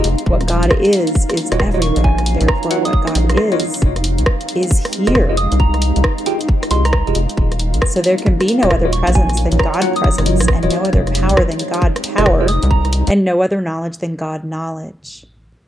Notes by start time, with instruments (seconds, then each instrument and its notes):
Already playing: string machine G#3 C4 D#4 G4, ambient pad G#3 D#4 F5
0.04 analog synth bass F1, open hi-hat
0.18 closed hi-hat
0.26 analog synth bass D#1, string machine A#3 C#4 F4 F#4, kick
0.41 cross-stick, closed hi-hat
0.48 open hi-hat
0.55 ambient pad F#3
0.63 analog synth bass A#1, closed hi-hat
0.71 kick, cross-stick
0.85 closed hi-hat
0.93 open hi-hat
1.07 closed hi-hat
1.15 kick
1.26 ambient pad C#5, cross-stick, closed hi-hat
1.37 open hi-hat
1.52 analog synth bass D#1, tine electric piano F4 F#4 C#5 D#5, cross-stick, closed hi-hat
1.60 kick, cross-stick
1.74 tine electric piano F4 F#4 C#5 D#5
1.82 synth bell C#6, open hi-hat
1.96 analog synth bass A#1, closed hi-hat
2.04 synth bell G#5, kick
2.18 cross-stick, closed hi-hat
2.26 open hi-hat
2.41 analog synth bass A#1, closed hi-hat
2.48 synth bell A#5, kick, cross-stick
2.63 closed hi-hat
2.71 tine electric piano F4 F#4 C#5 F#5, open hi-hat
2.85 synth bell D#6, closed hi-hat
2.93 synth bell D#6, kick
3.07 cross-stick, open hi-hat
3.15 analog synth bass A#1, open hi-hat
3.30 cross-stick, closed hi-hat
3.37 cross-stick
3.52 tine electric piano F4 F#4 C#5 D#5, closed hi-hat
3.60 open hi-hat
3.74 closed hi-hat
3.82 analog synth bass F1, string machine G#3 C4 D#4 G4, kick
3.96 cross-stick, closed hi-hat
4.04 ambient pad G#3, open hi-hat
4.18 analog synth bass C2, closed hi-hat
4.26 kick, cross-stick
4.41 closed hi-hat
4.49 open hi-hat
4.63 closed hi-hat
4.71 kick
4.85 cross-stick, closed hi-hat
4.93 open hi-hat
5.07 analog synth bass F1, tine electric piano F4 G4 G#4 D#5, cross-stick, closed hi-hat
5.15 kick, cross-stick
5.29 tine electric piano F4 G4 G#4 D#5
5.37 synth bell D#6, open hi-hat
5.52 analog synth bass C2, closed hi-hat
5.60 synth bell A#5, kick
5.74 cross-stick, closed hi-hat
5.82 open hi-hat
5.96 analog synth bass C2, closed hi-hat
6.04 kick, cross-stick
6.18 closed hi-hat
6.26 tine electric piano F4 G4 G#4 G5, open hi-hat
6.41 closed hi-hat
6.49 kick
6.63 cross-stick, open hi-hat
6.71 analog synth bass C2, tine electric piano F4 G4 G#4 D#5, synth bell C6, open hi-hat
6.85 synth bell A#5, cross-stick, closed hi-hat
6.93 synth bell A#5, kick, cross-stick
7.07 analog synth bass F1, tine electric piano F4 G4 G#4 D#5, closed hi-hat
7.15 analog synth bass F1, open hi-hat
7.29 closed hi-hat
7.37 analog synth bass D#1, string machine A#3 C#4 F4 F#4, kick
7.51 ambient pad F#3, cross-stick, closed hi-hat
7.59 open hi-hat
7.74 analog synth bass A#1, closed hi-hat
7.82 kick, cross-stick
7.96 closed hi-hat
8.04 open hi-hat
8.18 closed hi-hat
8.26 ambient pad C#5, kick
8.41 cross-stick, closed hi-hat
8.48 open hi-hat
8.63 analog synth bass D#1, tine electric piano F4 F#4 C#5 D#5, cross-stick, closed hi-hat
8.71 kick, cross-stick
8.85 tine electric piano F4 F#4 C#5 D#5
8.93 synth bell C#6, open hi-hat
9.07 analog synth bass A#1, closed hi-hat
9.15 synth bell G#5, kick
9.29 cross-stick, closed hi-hat
9.37 open hi-hat
9.52 analog synth bass A#1, closed hi-hat
9.59 synth bell A#5, kick, cross-stick
9.74 closed hi-hat
9.82 tine electric piano F4 F#4 C#5 F#5, open hi-hat
9.96 synth bell D#6, closed hi-hat
10.04 kick
10.18 analog synth bass F#1, cross-stick, open hi-hat
10.26 tine electric piano F4 F#4 C#5 D#5, open hi-hat
10.40 analog synth bass A#1, cross-stick, closed hi-hat
10.48 kick, cross-stick
10.63 analog synth bass D#1, tine electric piano F4 F#4 C#5 D#5, closed hi-hat
10.70 open hi-hat
10.85 closed hi-hat
10.93 analog synth bass F1, string machine G#3 C4 D#4 G4, ambient pad D#4, kick
11.07 cross-stick, closed hi-hat
11.15 open hi-hat
11.29 analog synth bass C2, closed hi-hat
11.37 kick, cross-stick
11.52 ambient pad G#3, closed hi-hat
11.59 open hi-hat
11.74 closed hi-hat
11.82 kick
11.96 cross-stick, closed hi-hat
12.04 open hi-hat
12.18 analog synth bass F1, tine electric piano F4 G4 G#4 D#5, cross-stick, closed hi-hat
12.26 kick, cross-stick
12.41 tine electric piano F4 G4 G#4 D#5
12.48 synth bell D#6, open hi-hat
12.63 analog synth bass C2, closed hi-hat
12.70 synth bell A#5, kick
12.85 cross-stick, closed hi-hat
12.93 open hi-hat
13.07 analog synth bass C2, closed hi-hat